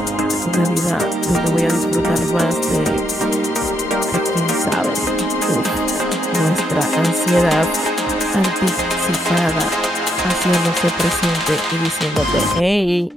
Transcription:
Already playing: G#1 G#3 C4 D#4 G#4 A#4 C5 F5 C6, riser
0.07 closed hi-hat, shaker
0.19 G#1 G#3 C4 D#4 G#4 C5, closed hi-hat
0.30 open hi-hat, shaker
0.42 closed hi-hat, shaker
0.53 G#1 G#3 C4 D#4 G#4 C5, closed hi-hat, shaker
0.65 closed hi-hat, shaker
0.77 open hi-hat, shaker
0.88 closed hi-hat, shaker
0.99 D#1 G3 A#3 D#4 G4 A#4 D#5 A#5, closed hi-hat, shaker
1.12 closed hi-hat
1.23 open hi-hat, shaker
1.34 D#1 G3 A#3 D#4 G4 A#4, closed hi-hat, shaker
1.47 closed hi-hat, shaker
1.58 closed hi-hat, shaker
1.70 D#1 G3 A#3 D#4 G4 A#4, open hi-hat, shaker
1.81 closed hi-hat, shaker
1.93 closed hi-hat, shaker
2.05 D#1 G3 A#3 D#4 G4 A#4, closed hi-hat
2.16 open hi-hat, shaker
2.28 closed hi-hat, shaker
2.39 D#1 G3 A#3 D#4 G4 A#4 C5, closed hi-hat, shaker
2.51 closed hi-hat, shaker
2.63 open hi-hat, shaker
2.74 closed hi-hat, shaker
2.85 D#1 G3 A#3 D#4 G4 A#4 C6, closed hi-hat, shaker
2.98 closed hi-hat
3.09 open hi-hat, shaker
3.20 D#1 G3 A#3 D#4 G4 A#4, closed hi-hat, shaker
3.33 closed hi-hat, shaker
3.44 closed hi-hat, shaker
3.56 D#1 G3 A#3 D#4 G4 A#4, open hi-hat, shaker
3.67 closed hi-hat, shaker
3.79 closed hi-hat, shaker
3.91 D#1 G3 A#3 D#4 G4 A#4, closed hi-hat
4.02 open hi-hat, shaker
4.14 D#1 G3 A#3 D#4 G4 C5, closed hi-hat, shaker
4.26 closed hi-hat, shaker
4.37 closed hi-hat, shaker
4.49 D#1 G3 A#3 D#4 G4 A#4, open hi-hat, shaker
4.61 closed hi-hat, shaker
4.71 G#1 G#3 C4 D#4 G#4 C5 D#5, snare, closed hi-hat, shaker
4.84 closed hi-hat
4.95 open hi-hat, shaker
5.06 G#1 G#3 C4 D#4 G#4 C5, closed hi-hat, shaker
5.19 snare, closed hi-hat, shaker
5.30 closed hi-hat, shaker
5.42 G#1 G#3 C4 D#4 G#4 C5, open hi-hat, shaker
5.53 closed hi-hat, shaker
5.64 G#1 G#3 C4 D#4 G#4 C5, snare, closed hi-hat, shaker
5.77 closed hi-hat
5.88 open hi-hat, shaker
5.99 G#1 G#3 C4 D#4 G#4 C5, closed hi-hat, shaker
6.12 snare, closed hi-hat, shaker
6.23 closed hi-hat, shaker
6.35 G#1 G#3 C4 D#4 G#4 C5, open hi-hat, shaker
6.47 closed hi-hat, shaker
6.58 G#1 G#3 C4 D#4 G#4 C5 A#5, snare, closed hi-hat, shaker
6.70 closed hi-hat
6.81 open hi-hat, shaker
6.92 G#1 G#3 C4 D#4 G#4 C5, closed hi-hat, shaker
7.05 snare, closed hi-hat, shaker
7.16 closed hi-hat, shaker
7.28 G#1 G#3 C4 D#4 G#4 C5, open hi-hat, shaker
7.40 closed hi-hat, shaker
7.50 G#1 G#3 C4 D#4 G#4 C5, snare, closed hi-hat, shaker
7.63 closed hi-hat
7.74 open hi-hat, shaker
7.85 G#1 G#3 C4 D#4 G#4 C5, closed hi-hat, shaker
7.98 snare, closed hi-hat, shaker
8.09 closed hi-hat, shaker
8.21 G#2 G#3 C4 D#4 G#4 C5, open hi-hat, shaker
8.33 closed hi-hat, shaker
8.44 F1 G#3 C4 D#4 G#4 C5 F5 C6, snare, closed hi-hat, shaker
8.56 closed hi-hat
8.67 snare, open hi-hat, shaker
8.78 G#3 C4 D#4 G#4 C5, closed hi-hat, shaker
8.90 G#3 C4 D#4 G#4 C5, snare, closed hi-hat, shaker
9.02 closed hi-hat, shaker
9.14 snare, open hi-hat, shaker
9.24 G#3 C4 D#4 G#4 C5, closed hi-hat, shaker
9.37 G#3 C4 D#4 G#4 C5, snare, closed hi-hat, shaker
9.49 closed hi-hat
9.60 snare, open hi-hat, shaker
9.71 G#3 C4 D#4 G#4 C5, closed hi-hat, shaker
9.83 G#3 C4 D#4 G#4 C5, snare, closed hi-hat, shaker
9.95 closed hi-hat, shaker
10.07 snare, open hi-hat, shaker
10.17 G#3 C4 D#4 G#4 C5, closed hi-hat, shaker
10.30 G#3 C4 D#4 G#4 C5, snare, closed hi-hat, shaker
10.42 snare, closed hi-hat, shaker
10.53 G#3 C4 D#4 G#4 C5, snare, open hi-hat, shaker
10.65 snare, closed hi-hat, shaker
10.76 G#3 C4 D#4 G#4 C5, snare, closed hi-hat, shaker
10.88 snare, closed hi-hat, shaker
10.99 G#3 C4 D#4 G#4 C5, snare, open hi-hat, shaker
11.12 snare, closed hi-hat, shaker
11.23 G#3 C4 D#4 G#4 C5, snare, closed hi-hat, shaker
11.29 snare
11.35 snare, closed hi-hat, shaker
11.41 snare
11.46 G#3 C4 D#4 G#4 C5, snare, open hi-hat, shaker
11.52 snare
11.58 snare, closed hi-hat, shaker
11.64 snare
11.70 snare
11.85 snare
12.01 snare
12.16 G#1 G#3 C4 D#4 G#4 C5 C6, kick, closed hi-hat, crash, downlifter, shaker
12.28 closed hi-hat
12.40 open hi-hat, shaker
12.51 G#1 G#3 C4 D#4 G#4 C5 C6, closed hi-hat, shaker

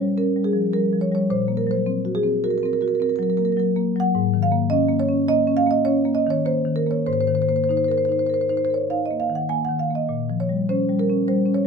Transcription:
Already playing: A#2 G3 C#5
0.17 C#4 A#4
0.36 G3
0.44 G#4
0.53 F3
0.73 G3 A#4
0.93 F3
1.01 C#5
1.12 G3 C#5
1.30 A#2 C5
1.48 A#3
1.57 A#4
1.67 F#3
1.71 C5
1.86 C4
2.05 F#4
2.15 G#4
2.23 C4
2.44 F#4 A#4
2.51 A#4
2.58 A#4
2.63 C4 A#4
2.73 A#4
2.81 F#4 A#4
2.88 A#4
2.95 A#4
3.00 C4 A#4
3.10 A#4
3.16 F#3 A#4
3.23 A#4
3.30 A#4
3.37 A#3 A#4
3.45 A#4
3.52 A#4
3.57 F#3 A#4
3.76 A#3
3.96 F#3
4.00 F#5
4.15 G#2
4.34 D#3
4.43 F5
4.52 A#3
4.70 C#4 D#5
4.89 A#3
5.00 C#5
5.09 C#4
5.28 A#3 D#5
5.47 C#4
5.57 F5
5.67 A#3
5.71 D#5
5.85 C#4 C#5
6.05 A#3
6.15 D#5
6.27 D#3 C#5
6.46 A#3 C5
6.65 D#3
6.76 A#4
6.87 A#3
6.91 C#5
7.06 G#2 C5
7.13 C5
7.21 C5
7.27 D#3 C5
7.35 C5
7.42 C5
7.49 A#3 C5
7.56 C5
7.64 C5
7.69 D#4 C5
7.77 C5
7.84 C5
7.88 A#4 C5
7.98 C5
8.05 D#4 C5
8.12 C5
8.19 C5
8.27 A#4 C5
8.34 C5
8.41 C5
8.49 D#4 C5
8.57 C5
8.65 C5
8.70 A#4 C#5
8.90 D#4 F5
9.06 D#5
9.11 A#3
9.20 F5
9.30 D#3
9.35 F#5
9.49 A#3 G#5
9.65 F#5
9.69 D#3
9.79 F5
9.90 A#3
9.95 D#5
10.09 A#2
10.30 F3
10.40 C#5
10.49 G3
10.69 C#4 C5
10.89 G3
10.99 A#4
11.10 C#4
11.28 G3 C5
11.46 C#4
11.54 C#5

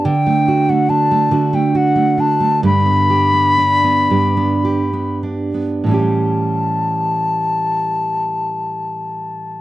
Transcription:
Already playing: B3 D4 G4
0.05 D3 G5
0.27 A3
0.48 F#4
0.69 A3 F#5
0.89 D4 A5
1.11 A3
1.31 D3 F#4
1.53 A3 G5
1.75 F#4 F#5
1.96 A3
2.18 D4 A5
2.40 A3
2.63 G2 G4 B5
2.86 B3
3.10 G4
3.34 B3
3.58 D4
3.84 B3
4.10 G2 G4
4.37 B3
4.65 G4
4.93 B3
5.23 D4
5.54 B3
5.84 A2 E3 A5
5.89 G3 C#4
5.93 G4

